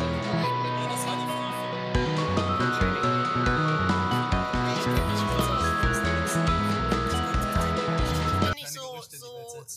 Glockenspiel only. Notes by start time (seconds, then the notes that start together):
Already playing: C#6
0.44 B5
2.18 C#6
2.37 D#6
2.49 E6
2.61 F#6
3.02 E6
3.23 D#6
3.44 F#6
3.54 D#6
3.66 C#6
3.89 B5
5.19 C#6
5.41 D#6
5.52 E6
5.64 G#6
5.86 F#6
6.48 E6
6.93 D#6
8.25 E6
8.47 F#6